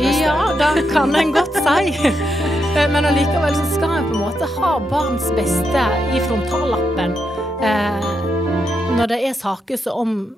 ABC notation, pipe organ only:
X:1
M:7/8
L:1/8
Q:1/4=139
K:Ddor
V:1 name="Pipe organ"
C z3 G, z2 | D z3 A, z2 | D z3 A, z2 | C z3 F, z2 |
C z3 F, z2 | C z3 F, z2 |]